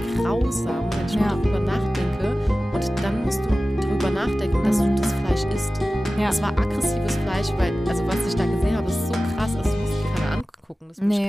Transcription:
Already playing: steel-string acoustic guitar A#2 F3 A#3 C#4 F4 A#4, upright piano A#3 C#4 F4 C#5, nylon-string guitar G#4
0.15 fretless electric bass A#1, nylon-string guitar A#4
0.29 steel-string acoustic guitar A#3 C#4 F4 A#4
0.41 fretless electric bass A#1, nylon-string guitar C#5, kick
0.55 fretless electric bass A#2, steel-string acoustic guitar A#3 C#4 F4 A#4
0.66 steel-string acoustic guitar A#3 C#4 F4 A#4, upright piano A#3 C#4 F4 G#4, nylon-string guitar F4
0.79 fretless electric bass A#1, steel-string acoustic guitar A#3 C#4 F4 A#4
0.91 fretless electric bass F1, steel-string acoustic guitar A#2 F3 A#3 C#4 F4 A#4, clap
1.17 fretless electric bass G1, steel-string acoustic guitar A#3 C#4 F4 A#4, nylon-string guitar G4
1.31 steel-string acoustic guitar A#3 C#4 F4 A#4
1.42 fretless electric bass G#1, steel-string acoustic guitar G#2 D#3 G#3 C4 D#4 G#4, upright piano G#3 C4 D#4 B4, nylon-string guitar G#4, kick
1.52 upright piano C5
1.71 nylon-string guitar G4
1.83 fretless electric bass C2, steel-string acoustic guitar G#3 C4 D#4 G#4
1.95 steel-string acoustic guitar G#2 D#3 G#3 C4 D#4 G#4, nylon-string guitar G#4, clap
2.20 fretless electric bass G#1, nylon-string guitar G#4
2.35 steel-string acoustic guitar G#3 C4 D#4 G#4
2.47 fretless electric bass G#2, nylon-string guitar C5, kick
2.59 steel-string acoustic guitar G#3 C4 D#4 G#4
2.72 fretless electric bass C2, steel-string acoustic guitar G#3 C4 D#4 G#4, upright piano G#3 C4 D#4 A#4, nylon-string guitar F4
2.80 upright piano C5
2.85 steel-string acoustic guitar G#3 C4 D#4 G#4
2.96 steel-string acoustic guitar G#2 D#3 G#3 C4 D#4 G#4, clap
3.21 fretless electric bass C2, steel-string acoustic guitar G#3 C4 D#4 G#4
3.27 nylon-string guitar G4
3.36 steel-string acoustic guitar G#3 C4 D#4 G#4
3.48 fretless electric bass C#2, steel-string acoustic guitar C#3 G#3 C#4 F4 G#4, upright piano G#3 C#4 F4 C#5, kick
3.52 nylon-string guitar G#4
3.78 nylon-string guitar G4
3.87 steel-string acoustic guitar C#4 F4 G#4
3.99 steel-string acoustic guitar C#3 G#3 C#4 F4 G#4, nylon-string guitar G#4, clap
4.26 fretless electric bass C#2, nylon-string guitar G#4
4.39 steel-string acoustic guitar C#4 F4 G#4
4.52 fretless electric bass C#3, nylon-string guitar C5, kick
4.65 steel-string acoustic guitar C#4 F4 G#4
4.77 fretless electric bass C#2, upright piano G#3 C#4 F4 G#4, steel-string acoustic guitar G#3 C#4 F4 G#4, nylon-string guitar F4
4.91 steel-string acoustic guitar C#4 F4 G#4
5.02 steel-string acoustic guitar C#3 G#3 C#4 F4 G#4, clap
5.27 fretless electric bass G#1, steel-string acoustic guitar G#3 C4 D#4 G#4, upright piano G#3 C4 D#4 C5, kick
5.31 nylon-string guitar G4
5.41 steel-string acoustic guitar G#3 C4 D#4 G#4
5.53 steel-string acoustic guitar G#2 D#3 G#3 C4 D#4 G#4, nylon-string guitar G#4
5.80 nylon-string guitar G4, tambourine
5.93 fretless electric bass C2, steel-string acoustic guitar G#3 C4 D#4 G#4
6.05 steel-string acoustic guitar G#2 D#3 G#3 C4 D#4 G#4, nylon-string guitar G#4, clap
6.31 fretless electric bass D#2, nylon-string guitar G#4, tambourine
6.44 steel-string acoustic guitar G#3 C4 D#4 G#4
6.57 fretless electric bass G#2, nylon-string guitar C5, kick
6.70 steel-string acoustic guitar G#3 C4 D#4 G#4
6.81 fretless electric bass G#1, steel-string acoustic guitar G#3 C4 D#4 G#4, upright piano G#3 C4 D#4 C5, nylon-string guitar F4, tambourine
7.08 steel-string acoustic guitar G#2 D#3 G#3 C4 D#4 G#4, clap
7.33 fretless electric bass G#1, steel-string acoustic guitar G#3 C4 D#4 G#4, nylon-string guitar G4, tambourine
7.47 steel-string acoustic guitar G#3 C4 D#4 G#4
7.57 fretless electric bass A#1, steel-string acoustic guitar A#2 F3 A#3 C#4 F4 A#4, upright piano A#3 C#4 F4, nylon-string guitar G#4, kick
7.62 upright piano C#5
7.86 nylon-string guitar G4, tambourine
7.97 steel-string acoustic guitar A#3 C#4 F4 A#4
8.08 steel-string acoustic guitar A#2 F3 A#3 C#4 F4 A#4, clap
8.12 nylon-string guitar G#4
8.36 fretless electric bass A#1, nylon-string guitar G4, tambourine
8.49 steel-string acoustic guitar A#3 C#4 F4 A#4
8.61 fretless electric bass D#2, steel-string acoustic guitar D#3 A#3 D#4 G4 A#4, upright piano A#3 D#4 G4 D#5, kick
8.75 steel-string acoustic guitar D#4 G4 A#4
8.86 fretless electric bass F2, steel-string acoustic guitar A#3 D#4 G4 A#4, upright piano A#3 D#4 G4 D#5, tambourine
9.00 steel-string acoustic guitar D#4 G4 A#4
9.13 steel-string acoustic guitar D#3 A#3 D#4 G4 A#4, clap
9.38 fretless electric bass G1, steel-string acoustic guitar A#3 D#4 G4 A#4, tambourine
9.52 steel-string acoustic guitar D#4 G4 A#4
9.63 fretless electric bass G#1, steel-string acoustic guitar G#2 D#3 G#3 C4 D#4 G#4, upright piano C4 D#4 G#4 D#5, nylon-string guitar G#4, string section G#4 C5 D#5 C6, kick, crash
9.89 steel-string acoustic guitar G#3 C4 D#4 G#4, tambourine
10.05 nylon-string guitar C5
10.16 steel-string acoustic guitar G#2 D#3 G#3 C4 D#4 G#4, clap

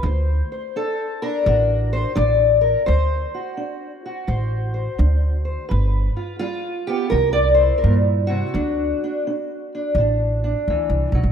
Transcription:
0.03 upright bass D2, steel-string acoustic guitar D3 C5
0.52 steel-string acoustic guitar C5
0.76 steel-string acoustic guitar D4 A4
1.22 steel-string acoustic guitar D4 A#4
1.46 upright bass A1, steel-string acoustic guitar D3 F#4
1.93 steel-string acoustic guitar C5
2.15 upright bass A1, steel-string acoustic guitar D4 D5
2.61 steel-string acoustic guitar A#4
2.86 upright bass D2, steel-string acoustic guitar D3 C5
3.34 steel-string acoustic guitar F#4
3.57 steel-string acoustic guitar D4
4.06 steel-string acoustic guitar F#4
4.27 upright bass A1, steel-string acoustic guitar D3 C5
4.74 steel-string acoustic guitar C5
4.98 upright bass D2, steel-string acoustic guitar D4
5.45 steel-string acoustic guitar C5
5.69 upright bass G1, steel-string acoustic guitar G2 B4
6.17 steel-string acoustic guitar F4
6.39 steel-string acoustic guitar G3 F4
6.87 steel-string acoustic guitar B3 G4
7.10 upright bass C2, steel-string acoustic guitar A#4
7.14 steel-string acoustic guitar C3
7.33 steel-string acoustic guitar D5
7.54 steel-string acoustic guitar C5
7.60 steel-string acoustic guitar E4
7.78 steel-string acoustic guitar A#4
7.84 upright bass G2, steel-string acoustic guitar A#2
8.27 steel-string acoustic guitar C3 F#4
8.54 upright bass D2, steel-string acoustic guitar D3 D4
9.04 steel-string acoustic guitar D4
9.27 steel-string acoustic guitar D4
9.75 steel-string acoustic guitar D4
9.95 upright bass A1, steel-string acoustic guitar D3
10.00 steel-string acoustic guitar D4
10.44 steel-string acoustic guitar D4
10.68 upright bass D2, steel-string acoustic guitar E3
10.90 upright bass C2
11.12 upright bass B1, steel-string acoustic guitar F#3
11.23 upright bass A1

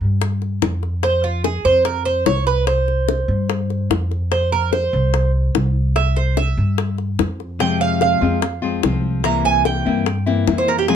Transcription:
0.01 upright bass G2
0.22 high bongo
0.42 high bongo
0.62 upright bass F2, high bongo, low bongo
0.83 high bongo
1.03 cuban tres C5, high bongo
1.24 cuban tres F4
1.44 cuban tres G#4, high bongo
1.65 upright bass F2, cuban tres C5
1.85 cuban tres A#4, high bongo
2.05 cuban tres C5
2.26 upright bass C2, cuban tres C#5, high bongo, low bongo
2.47 cuban tres B4
2.67 cuban tres C5, high bongo
2.88 high bongo
3.08 high bongo
3.28 upright bass G2
3.50 high bongo
3.70 high bongo
3.90 upright bass F2, high bongo, low bongo
4.11 high bongo
4.32 cuban tres C5, high bongo
4.52 cuban tres A#4
4.73 cuban tres C5, high bongo
4.93 upright bass C2
5.14 high bongo
5.55 upright bass C2, high bongo, low bongo
5.96 cuban tres E5, high bongo
6.16 cuban tres C5, high bongo
6.37 cuban tres E5, high bongo
6.57 upright bass G2
6.78 high bongo
6.98 high bongo
7.19 upright bass F2, high bongo, low bongo
7.40 high bongo
7.59 nylon-string guitar C3 F3 G#3 C4 F4, cuban tres G5, high bongo
7.81 cuban tres F5
8.01 cuban tres F5, high bongo
8.21 upright bass F2, nylon-string guitar F3 G#3 C4 F4
8.42 muted nylon-string guitar stroke, high bongo
8.62 nylon-string guitar F3 G#3 C4 F4
8.83 upright bass C2, nylon-string guitar F3 G#3 C4 F4, high bongo, low bongo
9.23 nylon-string guitar C3 E3 A#3 C4 E4, cuban tres A#5, high bongo
9.45 cuban tres G#5, high bongo
9.65 cuban tres G5, high bongo
9.85 upright bass G2, nylon-string guitar E3 A#3 C4 E4
10.06 muted nylon-string guitar stroke, high bongo
10.26 nylon-string guitar E3 A#3 C4 E4, high bongo
10.47 nylon-string guitar E3 A#3 C4 E4, high bongo, low bongo
10.58 cuban tres C5
10.68 cuban tres A#4, high bongo
10.78 cuban tres G4
10.88 nylon-string guitar C3 F3 G#3 C4 F4, cuban tres G#4, high bongo

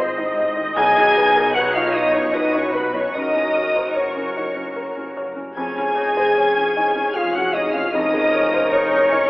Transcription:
Already playing: double bass section G#1, felt piano G#2 D#4 F4 C#5 D#5, cello section G#2, harp G#2 D#3 D#4 D#5 D#6, french horn section C4, viola section C4, flute C5, violin section C5 C6
0.00 felt piano C5, harp C5, viola section D#5
0.18 felt piano D#4, harp D#5
0.38 harp C4, felt piano D#5
0.57 harp D#3, felt piano D#4
0.76 felt piano B1, double bass section B1, harp B2, cello section B2, viola section D#4, french horn section G#4, flute G#5, violin section G#5 G#6
0.97 harp F#3, felt piano D#4
1.16 harp D#4, felt piano B4
1.36 felt piano A#4, harp B4
1.55 viola section D#4 C#5, harp D#4, french horn section F#4, felt piano B4, flute F#5, violin section F#5 F#6
1.74 felt piano D#4, french horn section F4, harp D#5, flute F5, violin section F5 F6
1.93 felt piano F4, flute D#5, violin section D#5 D#6, harp B5
1.98 french horn section D#4
2.13 felt piano D#4, violin section C#5 C#6, flute C#5, harp D#5
2.17 french horn section C#4
2.33 french horn section D#4, viola section F#4 B4, harp B4, felt piano B4, violin section D#5 D#6, flute D#5
2.52 harp D#4, felt piano D#4, violin section C#5, flute C#5
2.57 french horn section C#4, violin section C#6
2.73 harp B3, violin section B4 B5, flute B4, felt piano B4
2.77 french horn section B3
2.93 harp F#3, felt piano D#4, violin section C#5 C#6, flute C#5
2.99 french horn section C#4
3.14 double bass section F#1, harp F#2, felt piano F#2, cello section F#2, french horn section D#4, viola section F#4 A#4, violin section D#5 D#6, flute D#5
3.34 harp C#3, felt piano C#4
3.54 harp C#4, felt piano C#5
3.75 felt piano C5, harp C#5
3.95 french horn section C#4, harp A#4, flute C#5, felt piano C#5, violin section C#5 C#6
4.16 felt piano C#4, harp C#5
4.36 felt piano D#4, harp C#6
4.56 felt piano C#4, harp C#5
4.76 felt piano A#4, harp A#4
4.96 felt piano C#4, harp C#5
5.16 harp A#3, felt piano C#5
5.36 harp C#3, felt piano C#4
5.56 double bass section F1, cello section F2, harp F2, felt piano F2, viola section C#4 G#4, french horn section G#4, flute G#5, violin section G#5 G#6
5.77 harp F3, felt piano C#4
5.97 harp C#4, viola section D#4, felt piano C#5
6.16 felt piano C5, harp C#5
6.36 viola section C#4, harp G#4, felt piano C#5
6.57 felt piano C#4, harp C#5
6.76 viola section C#4, felt piano D#4, harp C#6
6.95 felt piano C#4, harp C#5
7.13 french horn section F4, harp G#4, felt piano G#4, viola section G#4, violin section F5 F6, flute F5
7.34 felt piano C#4, french horn section F#4, harp C#5, violin section F#5 F#6, flute F#5
7.54 harp G#3, french horn section D#4, felt piano C#5, flute D#5, violin section D#5 D#6
7.73 harp F3, felt piano C#4, french horn section F4, violin section F5 F6, flute F5
7.93 harp F2, felt piano F2, viola section C#4 A#4, french horn section D#4, violin section D#5 D#6, flute D#5
8.14 harp G#3, felt piano G#3
8.33 harp C#4, felt piano C#5
8.53 felt piano C5, harp C#5
8.72 french horn section C#4, viola section D#4, harp G#4, flute C#5, violin section C#5 C#6, felt piano C#5
8.93 felt piano C#4
9.10 viola section C#4, felt piano D#4, harp C#6

